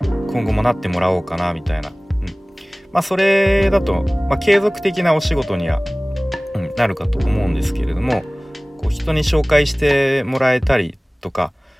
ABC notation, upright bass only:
X:1
M:4/4
L:1/16
Q:"Swing 16ths" 1/4=67
K:Bbmix
V:1 name="Upright bass" clef=bass
z16 | C,,3 E,, z3 D,, z2 C,,2 z3 =A,,, | B,,,4 z3 B,,,4- B,,, z3 =B,,, |]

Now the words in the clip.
今後もなってもらおうかなみたいな、うん、まあそれだと、まあ、継続的なお仕事には、うん、なるかと思うんですけれどもこう人に紹介してもらえたりとか、